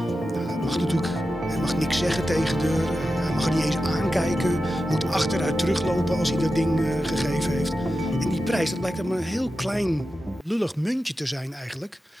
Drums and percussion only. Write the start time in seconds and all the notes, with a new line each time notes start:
0.08 shaker
0.49 shaker
0.62 shaker
0.76 low bongo
1.02 shaker
1.16 shaker
1.56 shaker
1.69 shaker
2.09 low bongo, shaker
2.23 shaker
2.63 shaker
2.76 shaker
2.90 low bongo
3.17 shaker
3.30 shaker
3.70 shaker
3.84 shaker
4.24 shaker
4.37 shaker
4.77 shaker
4.91 shaker
5.04 low bongo
5.31 shaker
5.44 shaker
5.84 shaker
5.98 shaker
6.38 low bongo, shaker
6.52 shaker
6.92 shaker
7.05 shaker
7.19 low bongo
7.45 shaker
7.59 shaker
7.86 low bongo
7.99 shaker
8.12 shaker
8.26 low bongo
8.53 shaker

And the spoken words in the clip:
Nou, dat mag natuurlijk. Hij mag niks zeggen tegen haar. eh, hij mag er niet eens aankijken. Moet achteruit teruglopen als hij dat ding gegeven heeft. En die prijs, dat blijkt dan maar een heel klein lullig muntje te zijn eigenlijk.